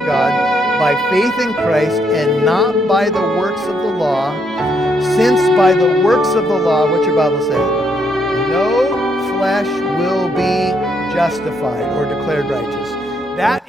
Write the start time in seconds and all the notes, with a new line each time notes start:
Already playing: F#2 B3 C#4 D4 G#4 B4 G#5
0.11 A3 F#4 C#5 F#5
0.37 C#4
0.64 A3
0.87 C#4
1.11 A3
1.36 C#4
1.57 A2 E4 A4 E5
1.85 A3
2.11 B3
2.38 A3
2.64 G#3
2.90 A3
3.13 C#4 G#4 C#5 A5 C#6
3.41 A3
3.62 C#4 F#4
3.88 A3
4.11 C#4 E4
4.36 A3
4.58 D2 F#4 A4 F#5 A5
4.85 D4
5.11 E4
5.39 D4
5.64 C#4
5.90 D4
6.11 A3 A4 D5 A5 D6
6.39 D4
6.60 A3
6.84 D4
7.09 A3
7.31 D4
7.54 B1 G4 C#5 C#6
7.79 D4
8.02 E4
8.26 D4
8.48 C#4
8.74 D4
8.92 B3 G4 B4 G5 B5
9.19 D4
9.41 B3
9.66 D4
9.86 B3 G4 G5
10.14 D4
10.35 C#2 F#4 A4 C#5 F#5
10.63 C#4
10.83 D4 B4
11.10 C#4
11.32 A4
11.36 B3
11.60 C#4
11.81 C#2 F4 G#4 C#5 F5
12.10 C#4
12.36 D4
12.62 C#4
12.88 B3
13.18 C#4
13.42 F#2 F#4 A4 C#5 F#5